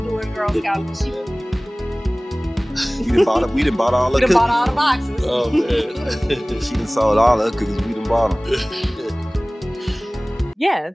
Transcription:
Already playing: analog synth bass A1, electric grand piano A2 A3 C#4 E4 A4, soft synth lead A4, string section A4 C#5 E5 C#6
0.09 closed hi-hat
0.22 analog synth bass A1, closed hi-hat
0.36 soft synth lead F#4, closed hi-hat
0.48 analog synth bass E2, kick, snare, closed hi-hat
0.62 soft synth lead E4, closed hi-hat
0.75 analog synth bass E2, closed hi-hat
0.88 closed hi-hat
1.00 analog synth bass E1, electric grand piano G#3 B3 E4 G#4, soft synth lead G#4, string section G#4 B4 B5, kick, closed hi-hat
1.14 closed hi-hat
1.27 analog synth bass E1, soft synth lead F#4, closed hi-hat
1.40 closed hi-hat
1.53 analog synth bass E1, kick, snare, closed hi-hat
1.66 soft synth lead G#4, snare, closed hi-hat
1.79 analog synth bass E1, electric grand piano G#3 B3 E4 G#4, closed hi-hat
1.92 closed hi-hat
2.05 analog synth bass B1, soft synth lead F#4, kick, closed hi-hat
2.18 closed hi-hat
2.31 analog synth bass E2, closed hi-hat
2.44 soft synth lead E4, kick, closed hi-hat
2.57 analog synth bass D1, kick, snare, closed hi-hat
2.70 soft synth lead C#4, closed hi-hat
2.83 analog synth bass D1, closed hi-hat
2.96 closed hi-hat
3.09 analog synth bass F#1, electric grand piano A3 C#4 F#4 A4, soft synth lead F#4, string section A4 C#5 F#5 C#6, kick, closed hi-hat
3.23 closed hi-hat
3.35 analog synth bass F#1, soft synth lead E4, closed hi-hat
3.49 closed hi-hat
3.62 analog synth bass F#1, kick, snare, closed hi-hat
3.74 soft synth lead F#4, snare, closed hi-hat
3.88 analog synth bass F#1, electric grand piano A3 C#4 F#4 A4, closed hi-hat
4.01 closed hi-hat
4.14 analog synth bass F#1, soft synth lead F#4, kick, closed hi-hat
4.27 closed hi-hat
4.40 analog synth bass F#1, closed hi-hat
4.53 soft synth lead D4, closed hi-hat
4.66 analog synth bass C#2, kick, snare, closed hi-hat
4.79 soft synth lead C#4, closed hi-hat
4.92 analog synth bass C#2, closed hi-hat
5.05 closed hi-hat
5.18 analog synth bass D2, electric grand piano D3 A3 D4 F#4 A4, soft synth lead F#4, string section D5 D6, kick, closed hi-hat
5.31 closed hi-hat
5.44 analog synth bass D2, soft synth lead E4, closed hi-hat
5.57 closed hi-hat
5.70 analog synth bass D2, kick, snare, closed hi-hat
5.83 soft synth lead F#4, closed hi-hat
5.96 analog synth bass D2, electric grand piano D3 A3 D4 F#4 A4, closed hi-hat
6.10 closed hi-hat
6.22 analog synth bass A1, soft synth lead F#4, kick, closed hi-hat
6.36 closed hi-hat
6.49 analog synth bass A1, closed hi-hat
6.62 soft synth lead D4, kick, closed hi-hat
6.75 analog synth bass A1, kick, snare, closed hi-hat
6.88 soft synth lead C#4, closed hi-hat
7.01 analog synth bass A1, closed hi-hat
7.14 closed hi-hat
7.27 analog synth bass A1, electric grand piano A2 A3 C#4 E4 A4, soft synth lead A4, string section C#5 E5 C#6, kick, closed hi-hat
7.40 closed hi-hat
7.53 analog synth bass A1, soft synth lead G#4, closed hi-hat
7.66 closed hi-hat
7.78 analog synth bass A1, kick, snare, closed hi-hat
7.92 soft synth lead A4, snare, closed hi-hat
8.05 analog synth bass A1, electric grand piano A2 A3 C#4 E4 A4, closed hi-hat
8.18 closed hi-hat
8.31 analog synth bass A1, soft synth lead A4, kick, closed hi-hat
8.44 closed hi-hat
8.57 analog synth bass A1, closed hi-hat
8.70 soft synth lead F#4, closed hi-hat
8.83 analog synth bass E2, kick, snare, closed hi-hat
8.96 soft synth lead E4, closed hi-hat
9.09 analog synth bass E2, closed hi-hat
9.22 closed hi-hat
9.35 analog synth bass E1, electric grand piano G#3 B3 E4 G#4, soft synth lead G#4, string section G#4 B4 B5, kick, closed hi-hat
9.49 closed hi-hat
9.61 analog synth bass E1, soft synth lead F#4, closed hi-hat
9.75 closed hi-hat
9.88 analog synth bass E1, kick, snare, closed hi-hat
10.00 soft synth lead G#4, snare, closed hi-hat
10.14 analog synth bass E1, electric grand piano C#3 B3 C#4 F4 G#4, closed hi-hat
10.27 closed hi-hat
10.39 analog synth bass C#2, soft synth lead F4, string section G#4 C#5 F5, kick, closed hi-hat

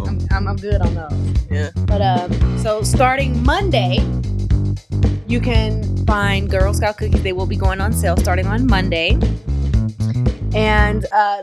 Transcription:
0.04 fingered electric bass F1, closed hi-hat
0.20 closed hi-hat
0.30 fingered electric bass F#1, kick, closed hi-hat
0.57 closed hi-hat
0.72 fingered electric bass F#1, kick, closed hi-hat
0.83 kick, snare
1.10 fingered electric bass F#1, open hi-hat
1.24 snare, closed hi-hat
1.35 kick, closed hi-hat
1.51 fingered electric bass F#2
1.63 closed hi-hat
1.76 fingered electric bass F#2, closed hi-hat
1.88 fingered electric bass F#2, kick, snare
2.02 fingered electric bass B2
2.16 snare
2.29 fingered electric bass A#1, snare
2.41 fingered electric bass B1, kick, crash
2.68 closed hi-hat
2.81 fingered electric bass B1, closed hi-hat
2.93 kick, snare
3.20 fingered electric bass D2, closed hi-hat
3.34 snare, closed hi-hat
3.45 kick, closed hi-hat
3.60 fingered electric bass B1, closed hi-hat
3.71 fingered electric bass B2, closed hi-hat
3.85 closed hi-hat
3.98 fingered electric bass B1, kick, snare
4.13 closed hi-hat
4.24 fingered electric bass G1, closed hi-hat
4.39 closed hi-hat
4.50 fingered electric bass G1, kick, closed hi-hat
4.65 closed hi-hat
4.77 closed hi-hat
4.92 fingered electric bass G1, closed hi-hat
5.03 kick, snare
5.29 fingered electric bass A1, closed hi-hat
5.44 snare, closed hi-hat
5.54 fingered electric bass A1, kick, closed hi-hat
5.70 closed hi-hat
5.82 fingered electric bass F#1, closed hi-hat
5.97 closed hi-hat
6.08 kick, snare
6.23 fingered electric bass A1
6.34 fingered electric bass E1, closed hi-hat
6.49 fingered electric bass D#1, closed hi-hat
6.60 fingered electric bass E1, kick, closed hi-hat
6.87 closed hi-hat
7.01 fingered electric bass E1, closed hi-hat
7.12 kick, snare
7.38 fingered electric bass F#1, closed hi-hat
7.54 closed hi-hat
7.64 kick, closed hi-hat
7.79 fingered electric bass E1, closed hi-hat
7.90 fingered electric bass E2, closed hi-hat
8.05 closed hi-hat
8.17 fingered electric bass E1, kick, snare
8.32 closed hi-hat
8.42 fingered electric bass A1, closed hi-hat
8.58 closed hi-hat
8.69 fingered electric bass A1, kick, closed hi-hat
8.84 closed hi-hat
8.96 closed hi-hat
9.10 fingered electric bass A1, kick, closed hi-hat
9.21 kick, snare
9.36 closed hi-hat
9.47 fingered electric bass C#2, open hi-hat
9.62 snare, closed hi-hat
9.73 fingered electric bass A2, kick, closed hi-hat
9.89 closed hi-hat
10.00 fingered electric bass A2, closed hi-hat
10.14 fingered electric bass B2, closed hi-hat
10.26 kick, snare
10.41 fingered electric bass G#1
10.51 fingered electric bass A1, closed hi-hat
10.66 fingered electric bass A#1, closed hi-hat
10.78 fingered electric bass B1, kick, closed hi-hat
11.04 closed hi-hat

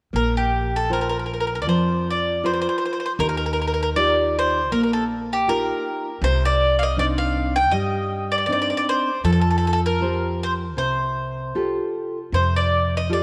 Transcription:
0.13 upright bass A#1, nylon-string guitar A#3, mandolin A#4
0.37 mandolin G4
0.76 mandolin A4
0.90 nylon-string guitar F4 A#4 C5, mandolin A#4
1.01 mandolin A#4
1.09 mandolin A#4
1.19 mandolin A#4
1.26 mandolin A#4
1.34 mandolin A#4
1.40 mandolin A#4
1.47 mandolin A#4
1.55 mandolin A#4
1.62 mandolin D5
1.66 upright bass F2, nylon-string guitar F3, mandolin C5
2.10 mandolin D5
2.44 nylon-string guitar F4 A#4 C5, mandolin C5
2.54 mandolin C5
2.62 mandolin C5
2.69 mandolin C5
2.78 mandolin C5
2.85 mandolin C5
2.93 mandolin C5
3.00 mandolin C5
3.06 mandolin C5
3.19 upright bass D#2, nylon-string guitar D#3, mandolin A#4
3.29 mandolin A#4
3.37 mandolin A#4
3.46 mandolin A#4
3.53 mandolin A#4
3.62 mandolin A#4
3.67 mandolin A#4
3.74 mandolin A#4
3.83 mandolin A#4
3.96 nylon-string guitar D#4 F4 G4, mandolin D5
4.39 mandolin C5
4.72 upright bass A#1, nylon-string guitar A#3, mandolin A#4
4.83 mandolin A#4
4.93 mandolin A4
5.33 mandolin G4
5.47 nylon-string guitar D#4 F4 G4, mandolin A#4
6.22 upright bass C2, nylon-string guitar C3, mandolin C5
6.45 mandolin D5
6.79 mandolin F5
6.83 mandolin D#5
6.97 nylon-string guitar C4 D4 D#4, mandolin D5
7.18 mandolin F5
7.56 mandolin G5
7.71 upright bass G2, nylon-string guitar G3, mandolin D#5
8.32 mandolin D5
8.38 mandolin D5
8.46 nylon-string guitar C4 D4 D#4, mandolin D5
8.52 mandolin D5
8.62 mandolin D5
8.70 mandolin D5
8.77 mandolin D5
8.89 mandolin C5
9.24 upright bass F2, nylon-string guitar F3, mandolin A4
9.33 mandolin A4
9.41 mandolin A4
9.51 mandolin A4
9.58 mandolin A4
9.67 mandolin A4
9.73 mandolin A4
9.86 mandolin A#4
10.00 nylon-string guitar F4 G4 C5
10.43 mandolin C5
10.77 upright bass C2, nylon-string guitar C3, mandolin C5
11.55 nylon-string guitar F4 G4 A4
12.32 upright bass F2, nylon-string guitar C3, mandolin C5
12.56 mandolin D5
12.97 mandolin D#5
13.09 nylon-string guitar F4 G4 A4, mandolin D5

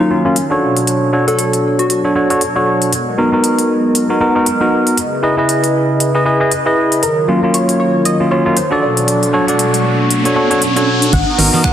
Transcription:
Already playing: analog synth pad D#3 F#3 F4 A#4 C#5
0.00 soft synth lead D#4
0.10 tine electric piano F#3 A#3 C#4 F4
0.25 tine electric piano F#3 A#3 C#4 F4, soft synth lead C#4
0.36 closed hi-hat
0.50 tine electric piano D4 F#4 A4 C#5
0.62 analog synth pad B2 D4 A4
0.77 closed hi-hat
0.87 closed hi-hat
1.13 tine electric piano D4 F#4 A4 C#5
1.27 tine electric piano D4 F#4 A4 C#5, soft synth lead A4, closed hi-hat
1.39 closed hi-hat
1.53 closed hi-hat
1.79 soft synth lead F#4, closed hi-hat
1.90 soft synth lead F#4, closed hi-hat
2.04 tine electric piano D4 F#4 A4 C#5
2.15 tine electric piano D4 F#4 A4 C#5
2.30 tine electric piano D4 F#4 A4 C#5, closed hi-hat
2.41 closed hi-hat
2.56 tine electric piano D4 F#4 A4 C#5
2.82 closed hi-hat
2.93 analog synth pad G#3 B3 A#4 D#5, closed hi-hat
3.18 tine electric piano B3 D#4 F#4 A#4
3.32 tine electric piano B3 D#4 F#4 A#4
3.44 closed hi-hat
3.59 closed hi-hat
3.95 closed hi-hat
4.09 tine electric piano B3 D#4 F#4 A#4
4.20 tine electric piano B3 D#4 F#4 A#4
4.35 tine electric piano B3 D#4 F#4 A#4
4.46 closed hi-hat
4.61 tine electric piano B3 D#4 F#4 A#4
4.87 closed hi-hat
4.97 analog synth pad C#3 E4 G#4 B4, closed hi-hat
5.23 tine electric piano E4 G#4 B4 D#5
5.37 tine electric piano E4 G#4 B4 D#5
5.49 closed hi-hat
5.64 closed hi-hat
6.00 closed hi-hat
6.15 tine electric piano E4 G#4 B4 D#5
6.25 tine electric piano E4 G#4 B4 D#5
6.40 tine electric piano E4 G#4 B4 D#5
6.51 closed hi-hat
6.66 tine electric piano E4 G#4 B4 D#5
6.92 closed hi-hat
7.03 analog synth pad D#3 F#3 F4 A#4 C#5, synth pluck A#4, closed hi-hat, riser
7.28 tine electric piano F#3 A#3 C#4 F4
7.42 tine electric piano F#3 A#3 C#4 F4
7.54 synth pluck C#5, closed hi-hat
7.69 closed hi-hat
7.80 synth pluck C#5
8.05 synth pluck D#5, closed hi-hat
8.20 tine electric piano F#3 A#3 C#4 F4
8.30 tine electric piano F#3 A#3 C#4 F4, synth pluck C#5
8.45 tine electric piano F#3 A#3 C#4 F4
8.57 synth pluck C5, closed hi-hat
8.71 tine electric piano D4 F#4 A4 D5
8.82 analog synth pad B2 D4 A4 C#6, synth pluck D5
8.97 closed hi-hat
9.08 closed hi-hat
9.23 closed hi-hat
9.33 tine electric piano D4 F#4 A4 C#5
9.48 tine electric piano D4 F#4 A4 D5, closed hi-hat
9.59 closed hi-hat
9.74 closed hi-hat
10.10 closed hi-hat
10.25 tine electric piano D4 F#4 A4 C#5, closed hi-hat
10.36 tine electric piano D4 F#4 A4 C#5
10.50 tine electric piano D4 F#4 A4 C#5, closed hi-hat
10.62 closed hi-hat
10.76 tine electric piano D4 F#4 A4 C#5, closed hi-hat
11.02 closed hi-hat
11.13 fm bass G#1, analog synth pad B3 F#4 A#5 D#6, synth pluck F#5, kick, closed hi-hat, crash
11.38 fm bass G#1, tine electric piano B3 D#4 F#4 A#4, open hi-hat
11.53 tine electric piano B3 D#4 F#4 A#4, low conga
11.64 synth pluck F#5, finger snap, kick

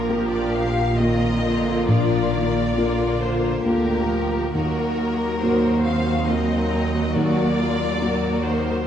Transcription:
Already playing: felt piano A#1, double bass section A#1, cello section A#2, viola section F3 A#3, french horn section A#3 F4, violin section A#4
0.08 felt piano A#3 F4 A#4, violin section G4
0.31 violin section D5
0.54 violin section F5
0.97 viola section D#3 C4, felt piano A#3 F4 A#4, violin section F4 A#4 D#5
1.44 viola section D3
1.87 felt piano A#1, viola section F3 A#3, violin section A#4 D5
2.33 viola section D#3
2.77 viola section D3 A#3, felt piano A#3 F4 A#4, violin section F4
3.21 viola section A#3, violin section C5
3.64 cello section D2, double bass section D2, viola section D3 A#3, felt piano A#3 F4 A#4, violin section G4 A#4
4.09 viola section F3
4.53 cello section D#2, double bass section D#2, felt piano D#2, viola section D#3 A#3, french horn section F#3 A#3, violin section F#4 A#4
4.98 viola section A#3
5.40 viola section D#3 A#3, felt piano A#3 F#4 A#4, violin section F#4 C5
5.85 viola section C4, violin section F5
6.28 viola section F#3, felt piano A#3 F#4 A#4, violin section D#4 A#4 D#5
7.14 felt piano D#2, viola section A#3, violin section F#4 A#4 D5
7.58 violin section F4
8.01 viola section F#3 A#3, felt piano A#3 F#4 A#4, violin section F#4
8.44 viola section D#3, violin section C5

